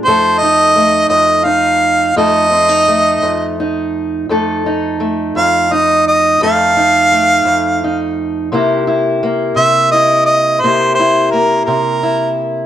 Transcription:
<<
  \new Staff \with { instrumentName = "Harmonica" } { \time 12/8 \key f \mixolydian \tempo 4. = 57 c''8 ees''4 ees''8 f''4 ees''2 r4 | r4. f''8 ees''8 ees''8 f''2~ f''8 r8 | r4. e''8 ees''8 ees''8 c''8 c''8 bes'8 bes'4 r8 | }
  \new Staff \with { instrumentName = "Steel-string acoustic guitar" } { \time 12/8 \key f \mixolydian << { <a ees' a'>8 ees'8 a4 ees'4 <a ees' a'>8 c'16 ees'16 a4 ees'4 | <a ees' a'>8 ees'8 a4 ees'4 <a ees' a'>8 ees'8 a4 ees'4 | <bes e' g'>8 e'8 bes4 e'4 <bes e' g'>8 e'8 bes4 e'4 | } \\ { f,4. f,4. f,4. f,4. | f,4. f,4. f,4. f,4. | c4. c4. c4. c4. | } >> }
>>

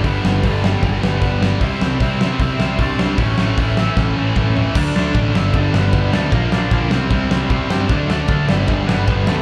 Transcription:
<<
  \new Staff \with { instrumentName = "Overdriven electric guitar" } { \time 4/4 \key g \lydian \tempo 4 = 153 <b b'>4 <a a'>8 <g g'>8 <b b'>4. r8 | <e' e''>2 <e' e''>4 <d' d''>4 | <cis' cis''>4 <e' e''>8 <e' e''>8 <cis' cis''>4. r8 | <d' d''>8 <d' d''>4 <e' e''>8 <d' d''>8 <b b'>4 <a a'>8 |
<bes bes'>8 <d' d''>4 r2 r8 | <d' d''>8 <d' d''>4 <e' e''>8 <d' d''>8 <b b'>4 <a a'>8 | }
  \new Staff \with { instrumentName = "Distorted electric guitar" } { \clef bass \time 4/4 \key g \lydian <g, d g b d'>8 <g, d g b d'>8 <g, d g b d'>8 <g, d g b d'>8 <g, d g b d'>8 <g, d g b d'>8 <g, d g b d'>8 <g, d g b d'>8 | <c g c' e'>8 <c g c' e'>8 <c g c' e'>8 <c g c' e'>8 <c g c' e'>8 <c g c' e'>8 <c g c' e'>8 <c g c' e'>8 | <a, e a cis' e'>8 <a, e a cis' e'>8 <a, e a cis' e'>8 <a, e a cis' e'>8 <a, e a cis' e'>8 <a, e a cis' e'>8 <a, e a cis' e'>8 <a, e a cis' e'>8 | <d fis a d'>8 <d fis a d'>8 <d fis a d'>8 <g, d g b d'>8 <g, d g b d'>8 <g, d g b d'>8 <g, d g b d'>8 <g, d g b d'>8 |
<bes, d f bes d'>8 <bes, d f bes d'>8 <bes, d f bes d'>8 <c g c' e'>8 <c g c' e'>8 <c g c' e'>8 <c g c' e'>8 <c g c' e'>8 | <d fis a d'>8 <d fis a d'>8 <d fis a d'>8 <g, d g b d'>8 <g, d g b d'>8 <g, d g b d'>8 <g, d g b d'>8 <g, d g b d'>8 | }
  \new Staff \with { instrumentName = "Distorted electric guitar" } { \clef bass \time 4/4 \key g \lydian <g, d g>8 <g, d g>8 <g, d g>8 <g, d g>8 <g, d g>8 <g, d g>8 <g, d g>8 <g, d g>8 | <c g c'>8 <c g c'>8 <c g c'>8 <c g c'>8 <c g c'>8 <c g c'>8 <c g c'>8 <c g c'>8 | <a, e a>8 <a, e a>8 <a, e a>8 <a, e a>8 <a, e a>8 <a, e a>8 <a, e a>8 <a, e a>8 | <d a d'>8 <d a d'>8 <d a d'>8 <g, d g>8 <g, d g>8 <g, d g>8 <g, d g>8 <g, d g>8 |
<bes, f bes>8 <bes, f bes>8 <bes, f bes>8 <c g c'>8 <c g c'>8 <c g c'>8 <c g c'>8 <c g c'>8 | <d a d'>8 <d a d'>8 <d a d'>8 <g, d g>8 <g, d g>8 <g, d g>8 <g, d g>8 <g, d g>8 | }
  \new Staff \with { instrumentName = "Picked electric bass" } { \clef bass \time 4/4 \key g \lydian g,,8 g,,8 g,,4 g,,8 g,,8 g,,4 | c,8 c,8 c,4 c,8 c,8 c,8 c,8 | a,,8 a,,8 a,,4 a,,8 a,,8 a,,4 | d,8 d,8 a,,8 g,,8 g,,8 g,,8 g,,8 d,8 |
bes,,8 bes,,8 bes,,8 c,8 c,8 c,8 c,8 g,8 | d,8 d,8 d,8 g,,8 g,,8 g,,8 g,,8 d,8 | }
  \new DrumStaff \with { instrumentName = "Drums" } \drummode { \time 4/4 <hho bd>8 sn8 <hho bd>8 sn8 <hho bd>8 sn8 <hho bd>8 sn8 | <hho bd>8 sn8 <hho bd>8 sn8 <hho bd>8 sn8 <hho bd>8 sn8 | <hho bd>8 sn8 <hho bd>8 sn8 <bd sn>4 <bd toml>8 tomfh8 | <cymc bd>8 sn8 <bd cymr>8 sn8 <bd cymr>8 sn8 <bd cymr>8 sn8 |
<bd cymr>8 sn8 <bd cymr>8 sn8 <bd cymr>8 sn8 <bd cymr>8 sn8 | <bd cymr>8 sn8 <bd cymr>8 sn8 <bd cymr>8 sn8 <bd cymr>8 sn8 | }
>>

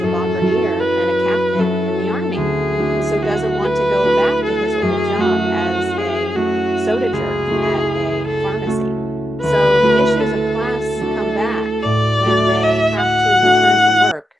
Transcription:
<<
  \new Staff \with { instrumentName = "Viola" } { \time 12/8 \key d \lydian \tempo 4. = 52 a'4 b'4 a'4 gis'4 fis'8 b'4 a'8 | gis'8 fis'4 gis'8 fis'4 gis'4. a'8 r4 | b'4 a'2 d''4 e''8 fis''4. | }
  \new Staff \with { instrumentName = "Harp" } { \time 12/8 \key d \lydian <fis, fis cis' e' fis'>8 <fis cis' e' fis'>4. <fis cis' e' fis'>4 d,8 <a d' e' fis'>4. <a d' e' fis'>4 | fis,8 <a cis' e' fis'>4. <a cis' e' fis'>4 cis,8 <a cis' e' fis'>4. <a cis' e' fis'>4 | d,8 <a d' e' fis'>4. <a d' e' fis'>4 a,8 <a d' e' fis'>4. <a d' e' fis'>4 | }
>>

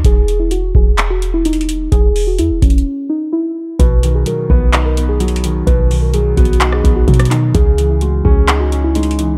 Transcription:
<<
  \new Staff \with { instrumentName = "Synth keys" } { \time 4/4 \key b \major \tempo 4 = 128 gis'8. e'16 fis'8 gis'8. fis'8 e'16 dis'4 | gis'8. fis'16 e'8 cis'4 dis'8 e'4 | b'8. gis'16 ais'8 b'8. ais'8 gis'16 fis'4 | b'8. ais'16 gis'8 fis'8. gis'8 fis'16 fis'8 dis'8 |
gis'8. e'16 fis'8 gis'8. fis'8 e'16 dis'4 | }
  \new Staff \with { instrumentName = "Grand piano" } { \clef bass \time 4/4 \key b \major r1 | r1 | b,8 dis8 fis8 b8 dis'8 b8 fis8 dis8 | b,8 dis8 fis8 b8 dis'8 b8 fis8 dis8 |
cis8 e8 gis8 cis'8 dis'8 cis'8 gis8 e8 | }
  \new Staff \with { instrumentName = "808-style bass" } { \clef bass \time 4/4 \key b \major e,,4. e,,2~ e,,8 | e,,4 e,16 e,,16 e,,8 r2 | b,,4 r8 b,,2~ b,,8 | b,,4. b,,4 b,,8 b,4 |
cis,4. cis,2~ cis,8 | }
  \new DrumStaff \with { instrumentName = "Drums" } \drummode { \time 4/4 <hh bd>8 hh8 hh8 bd8 <hc hh>8 hh8 \tuplet 3/2 { hh16 hh16 hh16 hh16 r16 r16 } | <hh bd>8 hho8 \tuplet 3/2 { hh16 r16 r16 <hh bd>16 hh16 hh16 } r4 r4 | <hh bd>8 hh8 hh8 bd8 <hc hh>8 hh8 \tuplet 3/2 { hh16 hh16 hh16 hh16 r16 r16 } | <hh bd>8 hho8 \tuplet 3/2 { hh16 r16 r16 <hh bd>16 hh16 hh16 } <hc hh>16 ss16 <hh bd>8 <hh bd>32 hh32 <hh ss>32 hh32 <hc hh>8 |
<hh bd>8 hh8 hh8 bd8 <hc hh>8 hh8 \tuplet 3/2 { hh16 hh16 hh16 hh16 r16 r16 } | }
>>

